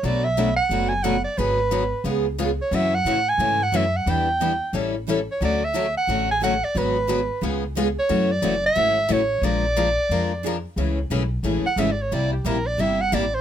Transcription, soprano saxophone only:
X:1
M:4/4
L:1/8
Q:"Swing" 1/4=179
K:A
V:1 name="Soprano saxophone"
d e2 f2 g f d | B4 z3 c | e f2 g2 f e f | =g4 z3 c |
d e2 f2 g f d | B4 z3 c- | c d2 e3 c2 | d6- d z |
z4 z f (3e d c | d =G _B d e f d =c |]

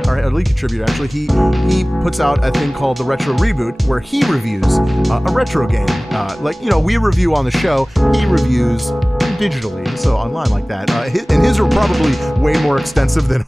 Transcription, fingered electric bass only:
X:1
M:4/4
L:1/8
Q:"Swing 16ths" 1/4=72
K:F#m
V:1 name="Fingered electric bass" clef=bass
F,,,3 B,,,4- B,,,- | B,,,3 B,,,4- B,,, | A,,,3 C,,4- C,,- | C,,3 C,,3 B,,, A,,, |]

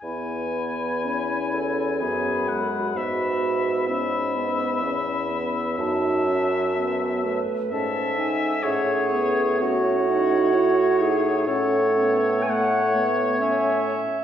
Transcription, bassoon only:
X:1
M:3/4
L:1/8
Q:1/4=63
K:E
V:1 name="Bassoon" clef=bass
E,,4 F,,2 | G,,4 E,,2 | F,,3 z G,,2 | A,,6 |
A,,4- A,, z |]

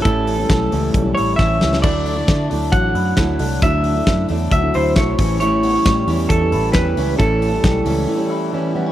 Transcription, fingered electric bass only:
X:1
M:4/4
L:1/8
Q:1/4=135
K:Ador
V:1 name="Fingered electric bass" clef=bass
A,,,2 B,,, ^C,, B,,, A,,, A,,, C,, | D,,2 D, D,, A,,, F,, D,, C,, | D,,2 F,, E,, D,, D,, B,,, A,,,- | A,,,2 A,, E,, E,, A,,, E,, ^C,, |
A,,,2 B,,, ^C,, z4 |]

